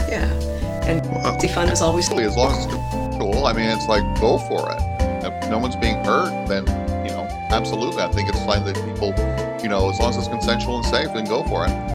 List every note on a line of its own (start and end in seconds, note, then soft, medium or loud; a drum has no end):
0.00 0.19 D2 medium
0.00 0.81 D3 medium
0.00 0.16 E5 medium
0.20 0.59 D2 medium
0.20 0.58 A3 medium
0.20 0.59 B3 medium
0.20 0.59 E4 medium
0.20 closed hi-hat soft
0.41 closed hi-hat soft
0.45 0.63 D5 medium
0.61 0.81 G2 medium
0.61 1.00 E3 medium
0.61 1.00 B3 medium
0.61 1.00 D4 medium
0.61 kick soft
0.61 closed hi-hat soft
0.66 1.03 E5 medium
0.82 1.62 C2 medium
0.82 1.64 C3 medium
0.82 kick medium
0.82 cross-stick medium
0.82 closed hi-hat soft
1.03 1.62 E3 medium
1.03 1.63 B3 medium
1.03 1.63 D4 medium
1.03 closed hi-hat soft
1.08 1.51 F#5 medium
1.24 closed hi-hat soft
1.45 kick soft
1.45 closed hi-hat soft
1.50 1.72 G5 medium
1.65 2.47 G2 medium
1.65 1.85 G2 medium
1.65 1.93 E3 medium
1.65 1.93 B3 soft
1.65 1.93 D4 medium
1.65 kick medium
1.65 cross-stick medium
1.65 closed hi-hat soft
1.71 2.13 A5 medium
1.87 2.26 G2 medium
1.87 closed hi-hat soft
2.07 2.36 E3 soft
2.07 2.36 B3 medium
2.07 2.36 D4 medium
2.07 cross-stick medium
2.07 closed hi-hat soft
2.12 2.34 G5 medium
2.28 2.48 C2 medium
2.28 kick soft
2.28 closed hi-hat soft
2.33 2.68 F#5 medium
2.49 3.29 B1 medium
2.49 3.31 B2 medium
2.49 2.76 D#3 medium
2.49 2.76 A3 medium
2.49 2.77 C4 medium
2.49 kick soft
2.49 closed hi-hat soft
2.67 2.76 B5 medium
2.67 cross-stick medium
2.67 closed hi-hat soft
2.74 3.18 A5 medium
2.91 3.19 D#3 medium
2.91 3.19 A3 medium
2.91 3.20 C4 medium
2.91 closed hi-hat soft
3.12 kick soft
3.12 closed hi-hat soft
3.16 3.56 G5 medium
3.32 3.52 F1 medium
3.32 4.14 F2 medium
3.32 3.50 D#3 medium
3.32 3.50 A3 medium
3.32 3.51 D4 medium
3.32 kick medium
3.32 cross-stick soft
3.32 closed hi-hat soft
3.52 3.92 C2 medium
3.52 3.91 D#3 medium
3.52 3.92 A3 medium
3.52 3.92 D4 medium
3.52 closed hi-hat soft
3.58 4.00 A5 loud
3.74 closed hi-hat soft
3.95 4.15 F1 medium
3.95 4.33 G3 medium
3.95 4.34 C4 medium
3.95 4.34 D4 medium
3.95 4.21 A#5 medium
3.95 kick soft
3.95 closed hi-hat soft
4.15 4.35 A#1 medium
4.15 4.97 A#2 medium
4.15 7.46 C4 medium
4.15 7.46 G4 medium
4.15 10.79 D5 medium
4.15 4.41 A5 medium
4.15 kick medium
4.15 cross-stick medium
4.15 closed hi-hat soft
4.37 4.62 G5 loud
4.37 closed hi-hat soft
4.58 4.82 A5 medium
4.58 closed hi-hat soft
4.79 4.98 F2 medium
4.79 5.24 G5 medium
4.79 kick soft
4.79 closed hi-hat soft
4.99 5.19 F2 medium
4.99 5.81 F3 medium
4.99 5.26 G3 medium
4.99 5.26 C4 medium
4.99 5.27 D4 medium
4.99 kick medium
4.99 cross-stick soft
4.99 closed hi-hat soft
5.21 5.79 F2 medium
5.21 5.67 F5 medium
5.21 closed hi-hat soft
5.41 5.79 G3 medium
5.41 5.80 C4 soft
5.41 5.80 D4 medium
5.41 cross-stick medium
5.41 closed hi-hat soft
5.62 6.47 G5 loud
5.62 kick soft
5.62 closed hi-hat soft
5.83 6.03 A#1 medium
5.83 6.64 A#2 medium
5.83 6.01 G3 medium
5.83 6.01 C4 medium
5.83 6.01 D4 medium
5.83 kick medium
5.83 closed hi-hat soft
6.04 6.63 G3 medium
6.04 6.63 C4 medium
6.04 6.63 D4 medium
6.04 cross-stick medium
6.04 closed hi-hat soft
6.25 closed hi-hat soft
6.46 6.65 F2 medium
6.46 kick soft
6.46 closed hi-hat soft
6.67 6.86 F2 medium
6.67 7.48 F3 medium
6.67 7.22 G3 medium
6.67 7.23 C4 medium
6.67 7.23 D4 medium
6.67 6.88 F5 medium
6.67 kick medium
6.67 cross-stick medium
6.67 closed hi-hat soft
6.87 7.45 F2 medium
6.87 7.33 F5 medium
6.87 closed hi-hat soft
7.08 closed hi-hat soft
7.29 7.75 G5 loud
7.29 kick soft
7.29 closed hi-hat soft
7.49 7.69 C2 medium
7.49 8.31 C3 medium
7.49 10.80 A#3 medium
7.49 8.30 A#3 medium
7.49 10.38 E4 medium
7.49 8.30 E4 medium
7.49 10.39 A4 medium
7.49 8.30 A4 medium
7.49 kick medium
7.49 cross-stick medium
7.49 closed hi-hat soft
7.71 8.14 A5 medium
7.71 closed hi-hat soft
7.92 closed hi-hat soft
8.12 8.32 G2 medium
8.12 8.38 A5 loud
8.12 kick soft
8.12 closed hi-hat soft
8.33 8.52 G2 medium
8.33 9.15 G2 medium
8.33 8.71 A#3 medium
8.33 8.72 E4 soft
8.33 8.72 A4 medium
8.33 8.70 G5 medium
8.33 kick medium
8.33 cross-stick soft
8.33 closed hi-hat soft
8.53 9.12 G2 medium
8.53 closed hi-hat soft
8.75 9.02 A#3 soft
8.75 9.02 E4 soft
8.75 9.02 A4 medium
8.75 cross-stick medium
8.75 closed hi-hat soft
8.96 9.63 E5 medium
8.96 kick soft
8.96 closed hi-hat soft
9.17 9.36 C2 medium
9.17 9.98 C3 medium
9.17 9.29 A#3 medium
9.17 9.29 E4 medium
9.17 9.29 A4 medium
9.17 kick medium
9.17 closed hi-hat soft
9.37 9.97 A#3 medium
9.37 9.97 E4 medium
9.37 9.97 A4 medium
9.37 cross-stick medium
9.37 closed hi-hat soft
9.59 9.81 F5 medium
9.59 closed hi-hat soft
9.79 9.99 G2 medium
9.79 10.25 G5 medium
9.79 kick soft
9.79 closed hi-hat soft
10.00 10.40 G2 medium
10.00 10.19 G2 medium
10.00 10.40 A#3 medium
10.00 10.40 E4 medium
10.00 10.40 A4 medium
10.00 kick medium
10.00 cross-stick soft
10.00 closed hi-hat soft
10.21 10.40 F2 medium
10.21 10.67 G#5 medium
10.21 closed hi-hat soft
10.42 10.81 A#1 medium
10.42 10.80 G#3 medium
10.42 10.80 D4 medium
10.42 10.81 F4 medium
10.42 10.83 G#4 soft
10.42 closed hi-hat soft
10.63 10.88 A#5 medium
10.63 kick soft
10.63 closed hi-hat soft
10.84 11.03 D#2 medium
10.84 11.65 D#3 medium
10.84 11.64 G3 medium
10.84 11.94 D4 medium
10.84 11.64 D4 medium
10.84 11.64 F4 medium
10.84 11.94 G4 medium
10.84 11.94 F5 medium
10.84 11.06 A5 medium
10.84 kick medium
10.84 cross-stick medium
10.84 closed hi-hat soft
11.05 11.29 G5 medium
11.05 closed hi-hat soft
11.26 11.50 A5 medium
11.26 closed hi-hat soft
11.46 11.65 A#1 medium
11.46 11.92 G5 medium
11.46 kick soft
11.46 closed hi-hat soft
11.67 11.86 A#1 medium
11.67 11.94 A#2 medium
11.67 11.94 G3 soft
11.67 11.94 D4 medium
11.67 11.94 F4 medium
11.67 kick medium
11.67 cross-stick soft
11.67 closed hi-hat soft
11.87 11.94 A#1 medium
11.87 closed hi-hat soft